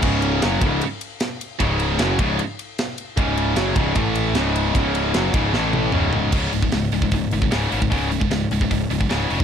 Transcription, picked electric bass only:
\new Staff \with { instrumentName = "Picked electric bass" } { \clef bass \time 4/4 \tempo 4 = 152 cis,,4 fis,,8 cis,,8 r2 | cis,,4 fis,,8 cis,,8 r2 | cis,,4 fis,,8 cis,,8 a,,4 cis,,4 | cis,,4 fis,,8 cis,,8 a,,4 cis,,4 |
cis,,8 cis,,8 cis,,8 cis,,8 cis,,8 gis,,8 cis,,8 gis,,8 | cis,,4 cis,,8 cis,,8 cis,,8 cis,,8 cis,,8 eis,,8 | }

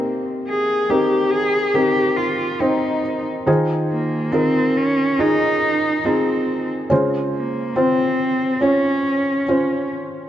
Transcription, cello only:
\new Staff \with { instrumentName = "Cello" } { \time 4/4 \key c \phrygian \tempo 4 = 70 r8 aes'8 g'8 aes'8 g'8 f'8 ees'8. r16 | r8 bes8 c'8 des'8 ees'4 c'8. r16 | r8 bes8 c'4 des'4. r8 | }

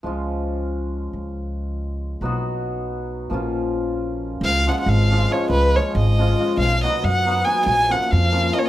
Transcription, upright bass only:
\new Staff \with { instrumentName = "Upright bass" } { \clef bass \time 5/8 \key des \mixolydian \tempo 4 = 138 des,2~ des,8 | des,2~ des,8 | ces,2~ ces,8 | bes,,2~ bes,,8 |
des,4 aes,,4. | des,4 aes,,4. | ces,4 ges,4. | bes,,4 f,4. | }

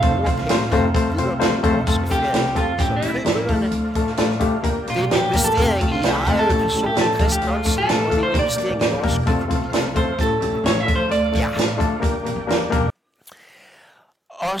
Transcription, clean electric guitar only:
\new Staff \with { instrumentName = "Clean electric guitar" } { \time 4/4 \key f \major \tempo 4 = 130 f''2. r4 | r8 g'4 f'8 \tuplet 3/2 { g'8 e'4~ } e'4 | r2 r8 f'8 \tuplet 3/2 { g'4 a'8 } | \tuplet 3/2 { g'4 f'8 g'4 a'8~ a'4 g'8 a'4 g'8 } |
\tuplet 3/2 { f'4 a'8~ a'4 c''8 } d''2~ | d''8 r4 c''8 a'4 \tuplet 3/2 { cis''8 e''8 c''8 } | d''4. r2 r8 | }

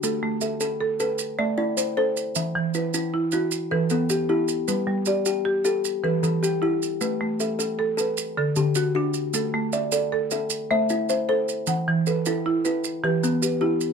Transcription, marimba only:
<<
  \new Staff \with { instrumentName = "Marimba" } { \time 12/8 \key a \dorian \tempo 4. = 103 a'4 e''4. b'4 e''4 c''4. | e''4 b'4. fis'4 b'4 g'4. | b'4 d''4. a'4 b'4 g'4. | b'4 e''4. b'4 a'4 fis'4. |
a'4 e''8 d''4 e''4 c''4 e''4. | fis''4 b'8 a'4 b'4 g'4 b'4. | }
  \new Staff \with { instrumentName = "Marimba" } { \time 12/8 \key a \dorian r8 a4 r8 a'4 r8 a4 r8 a'4 | r8 e4 r8 e'4 r8 e4 r8 e'4 | r8 g4 r8 g'4 r8 e4 r8 e'4 | r8 a4 r8 a'4 r8 d4 r8 d'4 |
r8 a4 r8 a'4 r8 a4 r8 a'4 | r8 e4 r8 e'4 r8 e4 r8 e'4 | }
>>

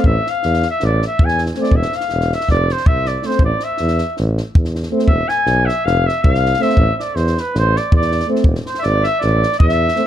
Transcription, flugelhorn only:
\new Staff \with { instrumentName = "Flugelhorn" } { \time 9/8 \key a \minor \tempo 4. = 107 e''8 f''4 e''8 d''8 e''8 gis''8 r8 d''8 | e''8 f''4 e''8 d''8 c''8 e''8 d''8 c''8 | d''8 e''4. r2 r8 | e''8 gis''4 e''8 f''8 e''8 f''4 e''8~ |
e''16. e''32 d''8 c''8 b'8 c''8 d''8 d''4 r8 | r8 c''16. e''32 d''8 e''8 d''4 e''4. | }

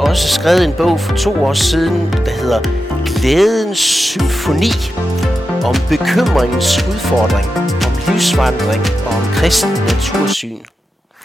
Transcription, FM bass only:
\new Staff \with { instrumentName = "FM bass" } { \clef bass \time 4/4 \key f \major \tempo 4 = 116 f,8 g,4 g,4 g,4 g,8~ | g,8 d,4 d,8 r2 | r8 f,4 f,4 f16 f,8. f8~ | f8 f,4 f,4 f16 f,8. f8~ |
f8 g,4 g,4 g16 g,8. g8 | }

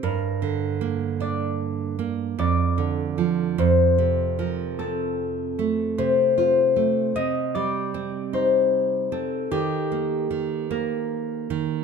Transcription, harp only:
\new Staff \with { instrumentName = "Harp" } { \time 6/8 \key f \mixolydian \tempo 4. = 51 bes'4. d''4. | d''4. c''4 bes'8 | a'4. c''8 c''4 | ees''8 d''4 c''4 a'8 |
g'4. bes'4. | }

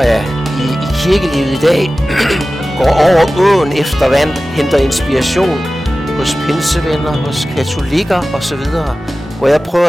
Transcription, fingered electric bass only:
\new Staff \with { instrumentName = "Fingered electric bass" } { \clef bass \time 9/8 \key a \major \tempo 4. = 93 d,2 d,8 d,2 | cis,2 cis,2 r8 | e,2 e,8 e,2 | d,2 d,2 r8 |
a,,2 a,,8 a,,4 a,,4 | }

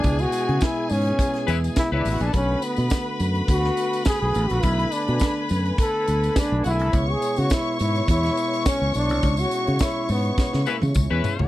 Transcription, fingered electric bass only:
\new Staff \with { instrumentName = "Fingered electric bass" } { \clef bass \time 4/4 \key cis \phrygian \tempo 4 = 104 cis,8 r16 cis16 r8 gis,8 r8 e,8 r16 cis,16 a,,16 ais,,16 | b,,8 r16 b,16 r8 fis,8 d,8 r8. b,,16 a,,16 ais,,16 | b,,8 r16 b,16 r8 fis,8 r8 d,8 r16 b,,16 b,,16 c,16 | cis,8 r16 cis16 r8 gis,8 e,8 r8. cis,16 b,,16 c,16 |
cis,8 r16 cis16 r8 gis,8 r16 cis16 r16 cis16 cis,16 e,16 r16 cis,16 | }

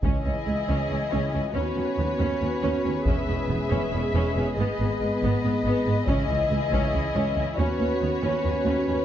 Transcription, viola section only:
\new Staff \with { instrumentName = "Viola section" } { \time 7/8 \key cis \minor \tempo 4 = 139 << { e'2.~ e'8 | fis'2.~ fis'8 | gis'2.~ gis'8~ | gis'2.~ gis'8 |
e'2.~ e'8 | fis'2.~ fis'8 | } \\ { cis'8 cis'8 gis8 cis'8 cis'8 cis'8 cis'8 | cis'8 cis'8 b8 cis'8 cis'8 cis'8 cis'8 | cis'8 cis'8 b8 cis'8 cis'8 cis'8 cis'8 | b8 b8 gis8 b8 b8 b8 b8 |
cis'8 cis'8 gis8 cis'8 cis'8 cis'8 cis'8 | cis'8 cis'8 b8 cis'8 cis'8 cis'8 cis'8 | } >> }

